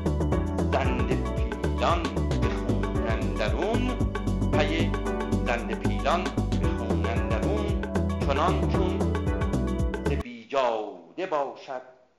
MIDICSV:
0, 0, Header, 1, 5, 480
1, 0, Start_track
1, 0, Tempo, 526316
1, 293, Time_signature, 4, 2, 24, 8
1, 9315, End_track
2, 0, Start_track
2, 0, Title_t, "Ambient pad"
2, 0, Program_c, 0, 92
2, 0, Note_on_c, 0, 55, 82
2, 0, Note_on_c, 0, 62, 81
2, 0, Note_on_c, 0, 76, 75
2, 0, Note_on_c, 0, 83, 93
2, 2176, Note_off_c, 0, 76, 0
2, 2215, Note_on_c, 0, 78, 76
2, 6016, Note_off_c, 0, 55, 0
2, 6016, Note_off_c, 0, 62, 0
2, 6017, Note_off_c, 0, 78, 0
2, 6017, Note_off_c, 0, 83, 0
2, 6053, Note_on_c, 0, 76, 79
2, 6054, Note_on_c, 0, 55, 87
2, 6054, Note_on_c, 0, 62, 78
2, 6054, Note_on_c, 0, 83, 94
2, 9315, Note_off_c, 0, 55, 0
2, 9315, Note_off_c, 0, 62, 0
2, 9315, Note_off_c, 0, 76, 0
2, 9315, Note_off_c, 0, 83, 0
2, 9315, End_track
3, 0, Start_track
3, 0, Title_t, "Synth keys"
3, 0, Program_c, 1, 88
3, 0, Control_c, 1, 64, 127
3, 0, Note_on_c, 1, 55, 91
3, 0, Note_on_c, 1, 62, 84
3, 0, Note_on_c, 1, 64, 85
3, 0, Note_on_c, 1, 66, 84
3, 0, Note_on_c, 1, 71, 97
3, 0, Note_on_c, 1, 74, 98
3, 285, Note_on_c, 1, 54, 70
3, 289, Note_off_c, 1, 62, 0
3, 289, Note_on_c, 1, 62, 81
3, 292, Note_off_c, 1, 64, 0
3, 292, Note_on_c, 1, 64, 83
3, 296, Note_off_c, 1, 66, 0
3, 296, Note_on_c, 1, 66, 82
3, 299, Note_on_c, 1, 73, 95
3, 343, Note_off_c, 1, 55, 0
3, 343, Note_on_c, 1, 55, 92
3, 352, Note_off_c, 1, 54, 0
3, 684, Note_off_c, 1, 62, 0
3, 686, Note_off_c, 1, 64, 0
3, 688, Note_off_c, 1, 66, 0
3, 690, Note_off_c, 1, 73, 0
3, 711, Note_off_c, 1, 55, 0
3, 766, Note_on_c, 1, 55, 92
3, 770, Note_on_c, 1, 62, 85
3, 773, Note_on_c, 1, 64, 80
3, 776, Note_on_c, 1, 66, 87
3, 780, Note_on_c, 1, 69, 99
3, 1542, Note_off_c, 1, 55, 0
3, 1544, Note_off_c, 1, 62, 0
3, 1545, Note_off_c, 1, 64, 0
3, 1547, Note_off_c, 1, 66, 0
3, 1549, Note_off_c, 1, 69, 0
3, 2206, Note_on_c, 1, 57, 88
3, 2210, Note_on_c, 1, 62, 80
3, 2212, Note_on_c, 1, 66, 85
3, 2216, Note_on_c, 1, 67, 81
3, 2220, Note_off_c, 1, 71, 0
3, 2220, Note_on_c, 1, 71, 103
3, 2223, Control_c, 1, 64, 0
3, 2228, Note_off_c, 1, 74, 0
3, 2399, Control_c, 1, 64, 127
3, 2603, Note_off_c, 1, 57, 0
3, 2605, Note_off_c, 1, 62, 0
3, 2606, Note_off_c, 1, 66, 0
3, 2608, Note_off_c, 1, 67, 0
3, 2610, Note_off_c, 1, 71, 0
3, 2687, Note_on_c, 1, 57, 91
3, 2690, Note_on_c, 1, 62, 83
3, 2693, Note_on_c, 1, 66, 88
3, 2697, Note_on_c, 1, 67, 80
3, 2701, Note_on_c, 1, 73, 82
3, 2758, Note_on_c, 1, 74, 97
3, 2760, Note_off_c, 1, 73, 0
3, 3462, Note_off_c, 1, 57, 0
3, 3464, Note_off_c, 1, 62, 0
3, 3466, Note_off_c, 1, 66, 0
3, 3468, Note_off_c, 1, 67, 0
3, 3498, Note_off_c, 1, 74, 0
3, 4127, Note_on_c, 1, 57, 91
3, 4131, Note_on_c, 1, 62, 85
3, 4134, Note_on_c, 1, 66, 81
3, 4137, Note_on_c, 1, 67, 84
3, 4141, Note_on_c, 1, 74, 99
3, 4524, Note_off_c, 1, 57, 0
3, 4525, Note_off_c, 1, 62, 0
3, 4527, Note_off_c, 1, 66, 0
3, 4529, Note_off_c, 1, 67, 0
3, 4530, Note_off_c, 1, 74, 0
3, 4607, Note_on_c, 1, 57, 89
3, 4610, Note_on_c, 1, 62, 86
3, 4613, Note_on_c, 1, 66, 80
3, 4617, Note_on_c, 1, 67, 83
3, 4620, Note_on_c, 1, 71, 102
3, 5382, Note_off_c, 1, 57, 0
3, 5384, Note_off_c, 1, 62, 0
3, 5386, Note_off_c, 1, 66, 0
3, 5387, Note_off_c, 1, 67, 0
3, 5389, Note_off_c, 1, 71, 0
3, 6046, Note_on_c, 1, 54, 72
3, 6049, Note_on_c, 1, 62, 84
3, 6053, Note_on_c, 1, 64, 82
3, 6056, Note_on_c, 1, 66, 84
3, 6060, Note_on_c, 1, 71, 99
3, 6065, Control_c, 1, 64, 0
3, 6103, Note_on_c, 1, 55, 87
3, 6113, Note_off_c, 1, 54, 0
3, 6213, Control_c, 1, 64, 127
3, 6444, Note_off_c, 1, 62, 0
3, 6446, Note_off_c, 1, 64, 0
3, 6448, Note_off_c, 1, 66, 0
3, 6450, Note_off_c, 1, 71, 0
3, 6472, Note_off_c, 1, 55, 0
3, 6525, Note_on_c, 1, 55, 92
3, 6529, Note_on_c, 1, 62, 83
3, 6532, Note_on_c, 1, 64, 85
3, 6535, Note_on_c, 1, 66, 82
3, 6539, Note_on_c, 1, 73, 102
3, 7302, Note_off_c, 1, 55, 0
3, 7303, Note_off_c, 1, 62, 0
3, 7305, Note_off_c, 1, 64, 0
3, 7307, Note_off_c, 1, 66, 0
3, 7309, Note_off_c, 1, 73, 0
3, 7966, Note_on_c, 1, 55, 90
3, 7969, Note_on_c, 1, 62, 85
3, 7973, Note_on_c, 1, 64, 81
3, 7976, Note_on_c, 1, 66, 82
3, 7979, Note_on_c, 1, 68, 80
3, 8037, Note_on_c, 1, 69, 95
3, 8039, Note_off_c, 1, 68, 0
3, 8363, Note_off_c, 1, 55, 0
3, 8364, Note_off_c, 1, 62, 0
3, 8366, Note_off_c, 1, 64, 0
3, 8368, Note_off_c, 1, 66, 0
3, 8398, Note_off_c, 1, 69, 0
3, 8446, Note_on_c, 1, 54, 74
3, 8450, Note_on_c, 1, 62, 82
3, 8453, Note_on_c, 1, 64, 88
3, 8456, Note_on_c, 1, 66, 82
3, 8460, Note_on_c, 1, 71, 105
3, 8504, Note_on_c, 1, 55, 93
3, 8513, Note_off_c, 1, 54, 0
3, 9224, Note_off_c, 1, 62, 0
3, 9226, Note_off_c, 1, 64, 0
3, 9227, Note_off_c, 1, 66, 0
3, 9229, Note_off_c, 1, 71, 0
3, 9251, Note_off_c, 1, 55, 0
3, 9315, End_track
4, 0, Start_track
4, 0, Title_t, "Log drum bass"
4, 0, Program_c, 2, 39
4, 52, Note_on_c, 2, 38, 104
4, 179, Note_off_c, 2, 38, 0
4, 184, Note_on_c, 2, 38, 90
4, 288, Note_off_c, 2, 38, 0
4, 293, Note_on_c, 2, 40, 112
4, 524, Note_off_c, 2, 40, 0
4, 533, Note_on_c, 2, 40, 108
4, 995, Note_off_c, 2, 40, 0
4, 1012, Note_on_c, 2, 35, 99
4, 1475, Note_off_c, 2, 35, 0
4, 1492, Note_on_c, 2, 38, 84
4, 1732, Note_on_c, 2, 40, 98
4, 1745, Note_off_c, 2, 38, 0
4, 1963, Note_off_c, 2, 40, 0
4, 1972, Note_on_c, 2, 38, 93
4, 2100, Note_off_c, 2, 38, 0
4, 2105, Note_on_c, 2, 35, 92
4, 2213, Note_on_c, 2, 31, 115
4, 2227, Note_off_c, 2, 35, 0
4, 2444, Note_off_c, 2, 31, 0
4, 2453, Note_on_c, 2, 31, 107
4, 2915, Note_off_c, 2, 31, 0
4, 2933, Note_on_c, 2, 30, 87
4, 3395, Note_off_c, 2, 30, 0
4, 3412, Note_on_c, 2, 31, 92
4, 3643, Note_off_c, 2, 31, 0
4, 3652, Note_on_c, 2, 31, 96
4, 3883, Note_off_c, 2, 31, 0
4, 3892, Note_on_c, 2, 30, 93
4, 4020, Note_off_c, 2, 30, 0
4, 4025, Note_on_c, 2, 30, 86
4, 4129, Note_off_c, 2, 30, 0
4, 4133, Note_on_c, 2, 31, 109
4, 4364, Note_off_c, 2, 31, 0
4, 4373, Note_on_c, 2, 31, 106
4, 4835, Note_off_c, 2, 31, 0
4, 4853, Note_on_c, 2, 30, 84
4, 5315, Note_off_c, 2, 30, 0
4, 5333, Note_on_c, 2, 31, 90
4, 5573, Note_on_c, 2, 33, 91
4, 5587, Note_off_c, 2, 31, 0
4, 5804, Note_off_c, 2, 33, 0
4, 5812, Note_on_c, 2, 31, 97
4, 5940, Note_off_c, 2, 31, 0
4, 5944, Note_on_c, 2, 30, 94
4, 6053, Note_on_c, 2, 40, 110
4, 6066, Note_off_c, 2, 30, 0
4, 6284, Note_off_c, 2, 40, 0
4, 6292, Note_on_c, 2, 40, 109
4, 6755, Note_off_c, 2, 40, 0
4, 6773, Note_on_c, 2, 38, 92
4, 7235, Note_off_c, 2, 38, 0
4, 7252, Note_on_c, 2, 40, 92
4, 7484, Note_off_c, 2, 40, 0
4, 7492, Note_on_c, 2, 40, 92
4, 7723, Note_off_c, 2, 40, 0
4, 7732, Note_on_c, 2, 38, 102
4, 7860, Note_off_c, 2, 38, 0
4, 7865, Note_on_c, 2, 38, 88
4, 7969, Note_off_c, 2, 38, 0
4, 7973, Note_on_c, 2, 40, 115
4, 8204, Note_off_c, 2, 40, 0
4, 8213, Note_on_c, 2, 40, 107
4, 8675, Note_off_c, 2, 40, 0
4, 8693, Note_on_c, 2, 35, 102
4, 9155, Note_off_c, 2, 35, 0
4, 9173, Note_on_c, 2, 38, 87
4, 9315, Note_off_c, 2, 38, 0
4, 9315, End_track
5, 0, Start_track
5, 0, Title_t, "Drums"
5, 55, Note_on_c, 9, 46, 52
5, 55, Note_on_c, 9, 82, 92
5, 146, Note_off_c, 9, 46, 0
5, 146, Note_off_c, 9, 82, 0
5, 186, Note_on_c, 9, 82, 54
5, 277, Note_off_c, 9, 82, 0
5, 292, Note_on_c, 9, 82, 82
5, 293, Note_on_c, 9, 36, 111
5, 295, Note_on_c, 9, 67, 65
5, 384, Note_off_c, 9, 36, 0
5, 384, Note_off_c, 9, 82, 0
5, 386, Note_off_c, 9, 67, 0
5, 424, Note_on_c, 9, 82, 55
5, 515, Note_off_c, 9, 82, 0
5, 532, Note_on_c, 9, 46, 45
5, 532, Note_on_c, 9, 82, 80
5, 623, Note_off_c, 9, 46, 0
5, 623, Note_off_c, 9, 82, 0
5, 663, Note_on_c, 9, 37, 100
5, 663, Note_on_c, 9, 67, 89
5, 665, Note_on_c, 9, 82, 57
5, 754, Note_off_c, 9, 67, 0
5, 755, Note_off_c, 9, 37, 0
5, 756, Note_off_c, 9, 82, 0
5, 770, Note_on_c, 9, 36, 108
5, 773, Note_on_c, 9, 82, 84
5, 862, Note_off_c, 9, 36, 0
5, 865, Note_off_c, 9, 82, 0
5, 902, Note_on_c, 9, 36, 97
5, 904, Note_on_c, 9, 67, 81
5, 905, Note_on_c, 9, 82, 55
5, 907, Note_on_c, 9, 37, 91
5, 993, Note_off_c, 9, 36, 0
5, 995, Note_off_c, 9, 67, 0
5, 996, Note_off_c, 9, 82, 0
5, 998, Note_off_c, 9, 37, 0
5, 1014, Note_on_c, 9, 46, 53
5, 1014, Note_on_c, 9, 82, 92
5, 1105, Note_off_c, 9, 46, 0
5, 1105, Note_off_c, 9, 82, 0
5, 1143, Note_on_c, 9, 67, 74
5, 1148, Note_on_c, 9, 82, 58
5, 1234, Note_off_c, 9, 67, 0
5, 1240, Note_off_c, 9, 82, 0
5, 1251, Note_on_c, 9, 82, 84
5, 1254, Note_on_c, 9, 36, 112
5, 1342, Note_off_c, 9, 82, 0
5, 1345, Note_off_c, 9, 36, 0
5, 1383, Note_on_c, 9, 37, 102
5, 1387, Note_on_c, 9, 82, 57
5, 1474, Note_off_c, 9, 37, 0
5, 1478, Note_off_c, 9, 82, 0
5, 1491, Note_on_c, 9, 46, 61
5, 1491, Note_on_c, 9, 82, 102
5, 1495, Note_on_c, 9, 37, 98
5, 1583, Note_off_c, 9, 46, 0
5, 1583, Note_off_c, 9, 82, 0
5, 1586, Note_off_c, 9, 37, 0
5, 1624, Note_on_c, 9, 67, 74
5, 1625, Note_on_c, 9, 82, 58
5, 1715, Note_off_c, 9, 67, 0
5, 1716, Note_off_c, 9, 82, 0
5, 1731, Note_on_c, 9, 82, 82
5, 1732, Note_on_c, 9, 36, 96
5, 1822, Note_off_c, 9, 82, 0
5, 1823, Note_off_c, 9, 36, 0
5, 1864, Note_on_c, 9, 67, 79
5, 1867, Note_on_c, 9, 37, 105
5, 1867, Note_on_c, 9, 38, 72
5, 1868, Note_on_c, 9, 82, 65
5, 1956, Note_off_c, 9, 67, 0
5, 1959, Note_off_c, 9, 37, 0
5, 1959, Note_off_c, 9, 38, 0
5, 1959, Note_off_c, 9, 82, 0
5, 1976, Note_on_c, 9, 46, 52
5, 1976, Note_on_c, 9, 82, 87
5, 2068, Note_off_c, 9, 46, 0
5, 2068, Note_off_c, 9, 82, 0
5, 2108, Note_on_c, 9, 82, 54
5, 2109, Note_on_c, 9, 38, 64
5, 2199, Note_off_c, 9, 82, 0
5, 2200, Note_off_c, 9, 38, 0
5, 2213, Note_on_c, 9, 36, 113
5, 2213, Note_on_c, 9, 82, 79
5, 2216, Note_on_c, 9, 67, 68
5, 2304, Note_off_c, 9, 36, 0
5, 2304, Note_off_c, 9, 82, 0
5, 2307, Note_off_c, 9, 67, 0
5, 2344, Note_on_c, 9, 82, 54
5, 2435, Note_off_c, 9, 82, 0
5, 2452, Note_on_c, 9, 46, 48
5, 2452, Note_on_c, 9, 82, 77
5, 2543, Note_off_c, 9, 46, 0
5, 2543, Note_off_c, 9, 82, 0
5, 2583, Note_on_c, 9, 37, 96
5, 2584, Note_on_c, 9, 67, 86
5, 2585, Note_on_c, 9, 82, 55
5, 2675, Note_off_c, 9, 37, 0
5, 2675, Note_off_c, 9, 67, 0
5, 2676, Note_off_c, 9, 82, 0
5, 2691, Note_on_c, 9, 36, 100
5, 2693, Note_on_c, 9, 82, 82
5, 2782, Note_off_c, 9, 36, 0
5, 2785, Note_off_c, 9, 82, 0
5, 2822, Note_on_c, 9, 36, 101
5, 2824, Note_on_c, 9, 82, 54
5, 2825, Note_on_c, 9, 67, 82
5, 2914, Note_off_c, 9, 36, 0
5, 2916, Note_off_c, 9, 82, 0
5, 2917, Note_off_c, 9, 67, 0
5, 2933, Note_on_c, 9, 46, 55
5, 2933, Note_on_c, 9, 82, 96
5, 3024, Note_off_c, 9, 46, 0
5, 3024, Note_off_c, 9, 82, 0
5, 3063, Note_on_c, 9, 67, 71
5, 3069, Note_on_c, 9, 82, 57
5, 3154, Note_off_c, 9, 67, 0
5, 3160, Note_off_c, 9, 82, 0
5, 3170, Note_on_c, 9, 82, 89
5, 3174, Note_on_c, 9, 36, 112
5, 3262, Note_off_c, 9, 82, 0
5, 3265, Note_off_c, 9, 36, 0
5, 3303, Note_on_c, 9, 37, 100
5, 3307, Note_on_c, 9, 82, 57
5, 3394, Note_off_c, 9, 37, 0
5, 3398, Note_off_c, 9, 82, 0
5, 3412, Note_on_c, 9, 46, 60
5, 3412, Note_on_c, 9, 82, 103
5, 3416, Note_on_c, 9, 37, 96
5, 3503, Note_off_c, 9, 46, 0
5, 3503, Note_off_c, 9, 82, 0
5, 3507, Note_off_c, 9, 37, 0
5, 3544, Note_on_c, 9, 67, 73
5, 3545, Note_on_c, 9, 82, 57
5, 3635, Note_off_c, 9, 67, 0
5, 3636, Note_off_c, 9, 82, 0
5, 3650, Note_on_c, 9, 82, 77
5, 3652, Note_on_c, 9, 36, 95
5, 3741, Note_off_c, 9, 82, 0
5, 3743, Note_off_c, 9, 36, 0
5, 3785, Note_on_c, 9, 67, 77
5, 3787, Note_on_c, 9, 37, 106
5, 3788, Note_on_c, 9, 82, 63
5, 3876, Note_off_c, 9, 67, 0
5, 3878, Note_off_c, 9, 37, 0
5, 3879, Note_off_c, 9, 82, 0
5, 3896, Note_on_c, 9, 46, 53
5, 3896, Note_on_c, 9, 82, 94
5, 3987, Note_off_c, 9, 46, 0
5, 3987, Note_off_c, 9, 82, 0
5, 4028, Note_on_c, 9, 82, 53
5, 4119, Note_off_c, 9, 82, 0
5, 4133, Note_on_c, 9, 82, 84
5, 4136, Note_on_c, 9, 67, 64
5, 4225, Note_off_c, 9, 82, 0
5, 4227, Note_off_c, 9, 67, 0
5, 4265, Note_on_c, 9, 82, 55
5, 4356, Note_off_c, 9, 82, 0
5, 4373, Note_on_c, 9, 46, 46
5, 4373, Note_on_c, 9, 82, 78
5, 4464, Note_off_c, 9, 46, 0
5, 4464, Note_off_c, 9, 82, 0
5, 4504, Note_on_c, 9, 37, 100
5, 4504, Note_on_c, 9, 67, 88
5, 4506, Note_on_c, 9, 82, 56
5, 4595, Note_off_c, 9, 67, 0
5, 4596, Note_off_c, 9, 37, 0
5, 4597, Note_off_c, 9, 82, 0
5, 4614, Note_on_c, 9, 82, 82
5, 4705, Note_off_c, 9, 82, 0
5, 4744, Note_on_c, 9, 82, 54
5, 4746, Note_on_c, 9, 67, 84
5, 4747, Note_on_c, 9, 37, 93
5, 4836, Note_off_c, 9, 82, 0
5, 4837, Note_off_c, 9, 67, 0
5, 4838, Note_off_c, 9, 37, 0
5, 4854, Note_on_c, 9, 46, 57
5, 4854, Note_on_c, 9, 82, 95
5, 4945, Note_off_c, 9, 46, 0
5, 4945, Note_off_c, 9, 82, 0
5, 4983, Note_on_c, 9, 67, 79
5, 4989, Note_on_c, 9, 82, 55
5, 5074, Note_off_c, 9, 67, 0
5, 5080, Note_off_c, 9, 82, 0
5, 5091, Note_on_c, 9, 82, 85
5, 5183, Note_off_c, 9, 82, 0
5, 5224, Note_on_c, 9, 37, 96
5, 5227, Note_on_c, 9, 82, 59
5, 5315, Note_off_c, 9, 37, 0
5, 5318, Note_off_c, 9, 82, 0
5, 5332, Note_on_c, 9, 46, 62
5, 5332, Note_on_c, 9, 82, 101
5, 5336, Note_on_c, 9, 37, 97
5, 5423, Note_off_c, 9, 46, 0
5, 5423, Note_off_c, 9, 82, 0
5, 5427, Note_off_c, 9, 37, 0
5, 5464, Note_on_c, 9, 67, 74
5, 5465, Note_on_c, 9, 82, 54
5, 5555, Note_off_c, 9, 67, 0
5, 5556, Note_off_c, 9, 82, 0
5, 5569, Note_on_c, 9, 82, 75
5, 5661, Note_off_c, 9, 82, 0
5, 5704, Note_on_c, 9, 67, 75
5, 5707, Note_on_c, 9, 37, 104
5, 5707, Note_on_c, 9, 38, 73
5, 5707, Note_on_c, 9, 82, 63
5, 5795, Note_off_c, 9, 67, 0
5, 5798, Note_off_c, 9, 37, 0
5, 5798, Note_off_c, 9, 38, 0
5, 5799, Note_off_c, 9, 82, 0
5, 5816, Note_on_c, 9, 46, 54
5, 5816, Note_on_c, 9, 82, 92
5, 5907, Note_off_c, 9, 46, 0
5, 5907, Note_off_c, 9, 82, 0
5, 5946, Note_on_c, 9, 82, 53
5, 5947, Note_on_c, 9, 38, 61
5, 6038, Note_off_c, 9, 38, 0
5, 6038, Note_off_c, 9, 82, 0
5, 6052, Note_on_c, 9, 82, 86
5, 6053, Note_on_c, 9, 36, 112
5, 6055, Note_on_c, 9, 67, 67
5, 6144, Note_off_c, 9, 36, 0
5, 6144, Note_off_c, 9, 82, 0
5, 6147, Note_off_c, 9, 67, 0
5, 6183, Note_on_c, 9, 82, 53
5, 6275, Note_off_c, 9, 82, 0
5, 6291, Note_on_c, 9, 46, 47
5, 6291, Note_on_c, 9, 82, 80
5, 6382, Note_off_c, 9, 46, 0
5, 6382, Note_off_c, 9, 82, 0
5, 6423, Note_on_c, 9, 37, 100
5, 6423, Note_on_c, 9, 67, 86
5, 6424, Note_on_c, 9, 82, 55
5, 6514, Note_off_c, 9, 37, 0
5, 6515, Note_off_c, 9, 67, 0
5, 6516, Note_off_c, 9, 82, 0
5, 6530, Note_on_c, 9, 36, 100
5, 6533, Note_on_c, 9, 82, 84
5, 6622, Note_off_c, 9, 36, 0
5, 6624, Note_off_c, 9, 82, 0
5, 6662, Note_on_c, 9, 36, 102
5, 6664, Note_on_c, 9, 67, 83
5, 6664, Note_on_c, 9, 82, 55
5, 6753, Note_off_c, 9, 36, 0
5, 6755, Note_off_c, 9, 82, 0
5, 6756, Note_off_c, 9, 67, 0
5, 6773, Note_on_c, 9, 46, 54
5, 6773, Note_on_c, 9, 82, 88
5, 6864, Note_off_c, 9, 46, 0
5, 6864, Note_off_c, 9, 82, 0
5, 6902, Note_on_c, 9, 67, 74
5, 6908, Note_on_c, 9, 82, 56
5, 6993, Note_off_c, 9, 67, 0
5, 7000, Note_off_c, 9, 82, 0
5, 7010, Note_on_c, 9, 82, 85
5, 7014, Note_on_c, 9, 36, 114
5, 7101, Note_off_c, 9, 82, 0
5, 7105, Note_off_c, 9, 36, 0
5, 7143, Note_on_c, 9, 37, 99
5, 7146, Note_on_c, 9, 82, 57
5, 7234, Note_off_c, 9, 37, 0
5, 7238, Note_off_c, 9, 82, 0
5, 7252, Note_on_c, 9, 46, 59
5, 7252, Note_on_c, 9, 82, 103
5, 7255, Note_on_c, 9, 37, 96
5, 7343, Note_off_c, 9, 46, 0
5, 7343, Note_off_c, 9, 82, 0
5, 7346, Note_off_c, 9, 37, 0
5, 7383, Note_on_c, 9, 67, 73
5, 7385, Note_on_c, 9, 82, 57
5, 7474, Note_off_c, 9, 67, 0
5, 7476, Note_off_c, 9, 82, 0
5, 7490, Note_on_c, 9, 82, 80
5, 7492, Note_on_c, 9, 36, 95
5, 7581, Note_off_c, 9, 82, 0
5, 7583, Note_off_c, 9, 36, 0
5, 7624, Note_on_c, 9, 67, 79
5, 7626, Note_on_c, 9, 37, 102
5, 7627, Note_on_c, 9, 82, 64
5, 7715, Note_off_c, 9, 67, 0
5, 7717, Note_off_c, 9, 37, 0
5, 7718, Note_off_c, 9, 82, 0
5, 7735, Note_on_c, 9, 46, 53
5, 7735, Note_on_c, 9, 82, 92
5, 7826, Note_off_c, 9, 46, 0
5, 7826, Note_off_c, 9, 82, 0
5, 7867, Note_on_c, 9, 82, 55
5, 7958, Note_off_c, 9, 82, 0
5, 7973, Note_on_c, 9, 36, 105
5, 7973, Note_on_c, 9, 82, 86
5, 7975, Note_on_c, 9, 67, 65
5, 8064, Note_off_c, 9, 36, 0
5, 8064, Note_off_c, 9, 82, 0
5, 8066, Note_off_c, 9, 67, 0
5, 8104, Note_on_c, 9, 82, 57
5, 8195, Note_off_c, 9, 82, 0
5, 8213, Note_on_c, 9, 46, 48
5, 8213, Note_on_c, 9, 82, 80
5, 8304, Note_off_c, 9, 46, 0
5, 8304, Note_off_c, 9, 82, 0
5, 8344, Note_on_c, 9, 37, 100
5, 8344, Note_on_c, 9, 67, 84
5, 8345, Note_on_c, 9, 82, 58
5, 8435, Note_off_c, 9, 37, 0
5, 8435, Note_off_c, 9, 67, 0
5, 8436, Note_off_c, 9, 82, 0
5, 8451, Note_on_c, 9, 36, 104
5, 8453, Note_on_c, 9, 82, 86
5, 8542, Note_off_c, 9, 36, 0
5, 8545, Note_off_c, 9, 82, 0
5, 8582, Note_on_c, 9, 36, 99
5, 8584, Note_on_c, 9, 67, 85
5, 8585, Note_on_c, 9, 82, 55
5, 8587, Note_on_c, 9, 37, 93
5, 8674, Note_off_c, 9, 36, 0
5, 8675, Note_off_c, 9, 67, 0
5, 8676, Note_off_c, 9, 82, 0
5, 8678, Note_off_c, 9, 37, 0
5, 8694, Note_on_c, 9, 46, 56
5, 8694, Note_on_c, 9, 82, 92
5, 8785, Note_off_c, 9, 46, 0
5, 8785, Note_off_c, 9, 82, 0
5, 8822, Note_on_c, 9, 67, 76
5, 8829, Note_on_c, 9, 82, 58
5, 8913, Note_off_c, 9, 67, 0
5, 8920, Note_off_c, 9, 82, 0
5, 8931, Note_on_c, 9, 82, 87
5, 8934, Note_on_c, 9, 36, 120
5, 9022, Note_off_c, 9, 82, 0
5, 9025, Note_off_c, 9, 36, 0
5, 9064, Note_on_c, 9, 37, 102
5, 9067, Note_on_c, 9, 82, 58
5, 9155, Note_off_c, 9, 37, 0
5, 9158, Note_off_c, 9, 82, 0
5, 9172, Note_on_c, 9, 46, 61
5, 9172, Note_on_c, 9, 82, 106
5, 9176, Note_on_c, 9, 37, 103
5, 9263, Note_off_c, 9, 46, 0
5, 9263, Note_off_c, 9, 82, 0
5, 9267, Note_off_c, 9, 37, 0
5, 9315, End_track
0, 0, End_of_file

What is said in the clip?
زند پیلان به خونندرون پی زند پیلان به خونندرون چنان چون ز بیجاده باشد